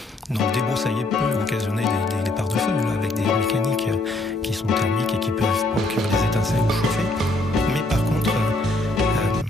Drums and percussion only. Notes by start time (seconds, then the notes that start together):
5.77 snare
5.98 snare
6.13 kick, closed hi-hat
6.49 closed hi-hat
6.70 cross-stick
6.84 cross-stick, closed hi-hat
7.20 cross-stick, closed hi-hat
7.57 kick, closed hi-hat
7.90 kick, closed hi-hat
8.28 cross-stick, closed hi-hat
8.64 closed hi-hat
8.99 kick, closed hi-hat
9.34 closed hi-hat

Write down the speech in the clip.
Donc débroussailler peut occasionner des, des départs de feu là, avec des mécaniques euh, qui sont thermiques et qui peuvent procurer des étincelles ou chauffer. Mais par contre,